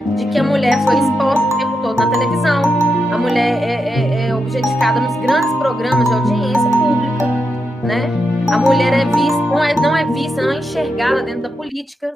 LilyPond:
<<
  \new Staff \with { instrumentName = "Music box" } { \time 3/4 \key bes \mixolydian \tempo 4 = 93 r4 aes''16 bes''8. bes''16 c'''8. | bes''16 c'''8. bes''16 bes''8. g''8. r16 | r4 aes''16 bes''8. bes''16 c'''8. | bes''16 ces'''8. bes''16 bes''8. g''8. r16 |
r4 aes''16 bes''8. bes''16 c'''8. | bes''2 r4 | }
  \new Staff \with { instrumentName = "Felt piano" } { \time 3/4 \key bes \mixolydian aes,8 ees8 c'8 ees'8 c'4 | bes,8 f8 d'8 f'8 d'4 | c8 g8 c'8 ees'8 c'4 | ces8 aes8 ces'8 ees'8 ces'4 |
bes,8 f8 d'8 f'8 d'4 | ees8 bes8 g'8 bes'8 g'4 | }
  \new Staff \with { instrumentName = "String section" } { \clef bass \time 3/4 \key bes \mixolydian <aes, ees c'>2. | <bes, f d'>2. | <c g ees'>2. | <ces aes ces'>2. |
<bes, f d'>2. | <ees, bes, g>2. | }
>>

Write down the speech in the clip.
De que a mulher foi exposta o tempo todo na televisão, a mulher é, é, é objetificada nos grandes programas de audiência pública, né? A mulher é uhum. vista, não é, não é vista, não é enxergada dentro da política.